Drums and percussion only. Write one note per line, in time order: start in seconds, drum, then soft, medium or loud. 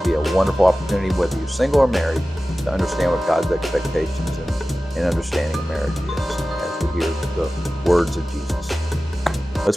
0.05 kick loud
0.05 closed hi-hat medium
0.05 high conga medium
0.26 snare loud
0.26 clap medium
0.26 crash medium
0.46 cross-stick medium
0.46 closed hi-hat medium
0.46 low conga medium
0.68 crash soft
0.80 high conga medium
0.89 cross-stick medium
0.89 closed hi-hat medium
0.89 low conga medium
1.10 kick loud
1.10 crash medium
1.23 cross-stick medium
1.31 closed hi-hat medium
1.31 low conga medium
1.53 crash soft
1.74 kick loud
1.74 closed hi-hat medium
1.74 high conga medium
1.95 snare loud
1.95 clap medium
1.95 crash medium
2.16 cross-stick medium
2.16 closed hi-hat medium
2.16 high conga medium
2.16 low conga loud
2.37 cross-stick medium
2.37 crash soft
2.49 high conga medium
2.58 closed hi-hat medium
2.58 low conga medium
2.79 kick loud
2.79 crash medium
2.92 cross-stick medium
3.00 closed hi-hat medium
3.00 low conga medium
3.21 crash soft
3.42 kick loud
3.42 closed hi-hat medium
3.42 high conga medium
3.64 snare loud
3.64 clap medium
3.64 crash medium
3.85 cross-stick medium
3.85 closed hi-hat medium
3.85 low conga medium
4.06 crash soft
4.18 high conga medium
4.27 cross-stick medium
4.27 closed hi-hat medium
4.27 low conga medium
4.48 kick loud
4.48 crash medium
4.61 cross-stick medium
4.69 closed hi-hat medium
4.69 low conga medium
4.91 crash soft
5.11 kick loud
5.11 closed hi-hat medium
5.11 high conga medium
5.33 snare loud
5.33 clap medium
5.33 crash medium
5.54 cross-stick medium
5.54 closed hi-hat medium
5.54 high conga medium
5.54 low conga medium
5.75 cross-stick medium
5.75 crash soft
5.87 high conga medium
5.96 closed hi-hat medium
5.96 low conga medium
6.17 kick loud
6.17 crash medium
6.30 cross-stick medium
6.38 closed hi-hat medium
6.38 low conga medium
6.60 crash soft
6.80 kick loud
6.80 closed hi-hat medium
6.80 high conga medium
7.02 snare loud
7.02 clap medium
7.02 crash medium
7.23 cross-stick medium
7.23 closed hi-hat medium
7.23 low conga medium
7.44 crash soft
7.57 high conga medium
7.65 cross-stick medium
7.65 closed hi-hat medium
7.65 low conga medium
7.86 kick loud
7.86 crash medium
7.99 cross-stick medium
8.07 closed hi-hat medium
8.07 low conga medium
8.28 crash medium
8.49 kick loud
8.49 closed hi-hat medium
8.49 high conga medium
8.71 snare loud
8.71 clap medium
8.71 crash medium
8.92 cross-stick medium
8.92 closed hi-hat medium
8.92 high conga medium
8.92 low conga medium
9.13 cross-stick medium
9.13 crash soft
9.26 high conga medium
9.34 closed hi-hat medium
9.34 low conga medium
9.55 kick loud
9.55 crash medium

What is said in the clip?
be a wonderful opportunity, whether you're single or married, to understand what God's expectations and and understanding of marriage is as we hear the words of Jesus. Let's